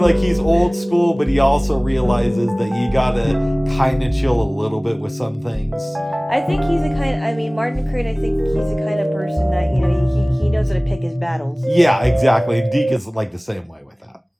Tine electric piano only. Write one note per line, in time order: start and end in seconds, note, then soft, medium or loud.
0.01 2.01 G3 medium
0.01 2.03 F#4 medium
0.07 2.04 A4 medium
0.07 2.06 B4 medium
2.05 3.28 F#3 medium
2.05 3.27 G3 medium
2.05 3.29 A4 medium
2.10 3.30 B4 medium
2.48 2.69 A5 medium
2.71 3.25 G5 medium
3.24 6.46 D3 medium
3.24 6.48 C#4 medium
3.31 6.50 F#4 medium
3.31 5.71 E5 medium
5.72 5.94 B4 soft
5.72 5.94 E5 medium
5.95 6.12 D5 medium
5.95 6.12 G#5 medium
6.13 6.35 E5 medium
6.13 6.34 A5 medium
6.36 6.74 C#5 medium
6.36 6.74 F#5 medium
6.48 8.49 D#3 medium
6.48 8.51 D4 medium
6.54 8.52 G4 medium
6.54 8.54 F5 medium
8.53 9.76 D#3 medium
8.53 9.77 D#4 medium
8.53 9.77 G4 medium
8.58 9.79 C5 medium
9.73 12.96 B2 medium
9.73 12.95 C3 medium
9.79 12.96 E4 medium
9.79 12.96 D5 medium